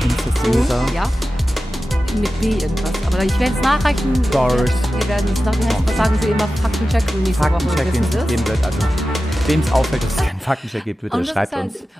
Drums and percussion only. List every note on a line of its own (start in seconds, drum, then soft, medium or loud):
0.01 kick medium
0.01 snare soft
0.01 snare loud
0.01 closed hi-hat medium
0.10 snare loud
0.10 closed hi-hat medium
0.10 shaker medium
0.19 snare loud
0.19 closed hi-hat loud
0.19 closed hi-hat medium
0.19 shaker medium
0.27 kick loud
0.27 closed hi-hat soft
0.36 snare medium
0.36 closed hi-hat medium
0.36 shaker soft
0.44 snare medium
0.44 snare soft
0.44 closed hi-hat soft
0.44 shaker soft
0.53 kick loud
0.53 closed hi-hat loud
0.53 crash medium
0.53 shaker soft
0.62 snare soft
0.70 snare soft
0.70 closed hi-hat medium
0.70 shaker soft
0.88 snare loud
0.88 closed hi-hat medium
0.88 closed hi-hat loud
0.88 shaker medium
0.96 closed hi-hat soft
1.05 kick medium
1.05 closed hi-hat medium
1.05 open hi-hat medium
1.13 closed hi-hat soft
1.22 snare medium
1.22 closed hi-hat medium
1.22 closed hi-hat loud
1.22 shaker soft
1.39 kick loud
1.39 closed hi-hat medium
1.48 snare medium
1.48 shaker medium
1.56 snare loud
1.56 closed hi-hat medium
1.56 closed hi-hat loud
1.56 shaker medium
1.74 snare soft
1.74 closed hi-hat medium
1.82 closed hi-hat soft
1.82 shaker soft
1.91 kick loud
1.91 closed hi-hat medium
1.91 closed hi-hat loud
1.91 shaker soft
2.08 snare soft
2.08 closed hi-hat medium
2.08 shaker soft
2.17 closed hi-hat soft
2.25 snare loud
2.25 closed hi-hat medium
2.25 closed hi-hat loud
2.25 shaker soft
2.34 snare medium
2.43 closed hi-hat medium
2.43 shaker soft
2.51 snare soft
2.51 closed hi-hat soft
2.60 closed hi-hat medium
2.60 closed hi-hat loud
2.60 shaker medium
2.69 closed hi-hat soft
2.77 snare soft
2.77 closed hi-hat medium
2.86 snare medium
2.86 shaker medium
2.94 snare loud
2.94 closed hi-hat medium
2.94 closed hi-hat loud
2.94 shaker soft
3.03 kick loud
3.03 snare loud
3.03 closed hi-hat medium
3.12 snare soft
3.12 closed hi-hat medium
3.20 snare soft
3.20 closed hi-hat soft
3.20 shaker soft
3.29 kick loud
3.29 closed hi-hat medium
3.29 closed hi-hat loud
3.29 shaker soft
3.37 snare soft
3.46 snare soft
3.46 closed hi-hat medium
3.46 shaker soft
3.63 snare loud
3.63 closed hi-hat medium
3.63 shaker soft
3.72 closed hi-hat soft
3.81 kick medium
3.81 closed hi-hat medium
3.81 open hi-hat medium
3.89 closed hi-hat soft
3.98 snare medium
3.98 closed hi-hat medium
3.98 shaker soft
4.15 kick loud
4.15 closed hi-hat medium
4.24 snare medium
4.24 shaker medium
4.32 snare loud
4.32 closed hi-hat medium
4.32 closed hi-hat loud
4.32 shaker soft
4.50 snare soft
4.50 closed hi-hat medium
4.58 closed hi-hat soft
4.58 shaker soft
4.67 kick loud
4.67 closed hi-hat loud
4.67 closed hi-hat medium
4.67 shaker soft
4.84 snare soft
4.84 closed hi-hat medium
4.84 shaker soft
4.93 closed hi-hat soft
5.01 snare loud
5.01 closed hi-hat medium
5.01 shaker medium
5.10 snare medium
5.18 closed hi-hat medium
5.18 shaker soft
5.27 snare medium
5.27 closed hi-hat soft
5.36 closed hi-hat medium
5.36 shaker medium
5.44 closed hi-hat soft
5.53 snare soft
5.53 closed hi-hat medium
5.62 snare medium
5.62 shaker medium
5.70 snare loud
5.70 closed hi-hat medium
5.70 shaker medium
5.79 kick loud
5.79 closed hi-hat soft
5.87 snare loud
5.87 snare soft
5.87 closed hi-hat medium
5.96 snare soft
5.96 closed hi-hat soft
5.96 shaker soft
6.05 kick loud
6.05 closed hi-hat medium
6.05 shaker medium
6.13 snare soft
6.22 snare soft
6.22 closed hi-hat medium
6.22 shaker soft
6.39 snare loud
6.39 closed hi-hat medium
6.39 shaker medium
6.48 closed hi-hat soft
6.56 kick medium
6.56 closed hi-hat medium
6.56 open hi-hat medium
6.65 closed hi-hat soft
6.74 snare medium
6.74 closed hi-hat medium
6.74 shaker medium
6.91 kick loud
6.91 closed hi-hat medium
7.00 snare medium
7.00 shaker medium
7.08 snare loud
7.08 closed hi-hat medium
7.08 shaker medium
7.25 snare soft
7.25 closed hi-hat medium
7.34 closed hi-hat soft
7.34 shaker soft
7.43 kick loud
7.43 closed hi-hat medium
7.43 shaker medium
7.60 snare soft
7.60 closed hi-hat medium
7.60 shaker soft
7.69 closed hi-hat soft
7.77 snare loud
7.77 closed hi-hat loud
7.77 closed hi-hat medium
7.77 shaker medium
7.86 snare medium
7.94 closed hi-hat medium
7.94 shaker soft
8.03 snare soft
8.03 closed hi-hat soft
8.12 closed hi-hat medium
8.12 closed hi-hat loud
8.12 shaker medium
8.20 closed hi-hat soft
8.29 snare soft
8.29 closed hi-hat medium
8.37 snare medium
8.37 shaker medium
8.46 snare loud
8.46 closed hi-hat loud
8.46 closed hi-hat medium
8.46 shaker medium
8.55 kick loud
8.55 snare loud
8.55 closed hi-hat medium
8.63 snare soft
8.63 closed hi-hat medium
8.72 snare soft
8.72 closed hi-hat soft
8.72 shaker soft
8.81 kick loud
8.81 closed hi-hat loud
8.81 closed hi-hat medium
8.81 shaker medium
8.89 snare soft
8.98 snare soft
8.98 closed hi-hat medium
8.98 shaker soft
9.15 snare loud
9.15 closed hi-hat loud
9.15 closed hi-hat medium
9.15 shaker medium
9.24 closed hi-hat soft
9.32 kick medium
9.32 snare medium
9.32 closed hi-hat medium
9.37 snare medium
9.37 closed hi-hat medium
9.41 snare medium
9.41 closed hi-hat soft
9.41 closed hi-hat medium
9.45 snare medium
9.45 closed hi-hat medium
9.50 snare medium
9.50 closed hi-hat loud
9.50 closed hi-hat medium
9.50 shaker medium
9.67 kick loud
9.67 snare loud
9.67 closed hi-hat medium
9.75 snare loud
9.75 closed hi-hat medium
9.75 shaker medium
9.84 snare loud
9.84 closed hi-hat loud
9.84 closed hi-hat medium
9.84 shaker medium
9.93 snare loud
9.93 closed hi-hat medium
10.01 snare soft
10.01 closed hi-hat medium
10.10 closed hi-hat soft
10.10 shaker soft
10.19 kick loud
10.19 closed hi-hat medium
10.19 closed hi-hat loud
10.19 shaker medium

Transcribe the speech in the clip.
Inzestiöser. Ja. Mit B irgendwas. Aber ich werde es nachreichen. Boris Wir, wir werden es nach, wie heißt, Johnson. was sagen Sie immer? Faktencheck. Nächste Woche Faktencheck, den es nicht geben wird. Also, wem es auffällt, dass es keinen Faktencheck gibt, bitte schreibt halt, uns.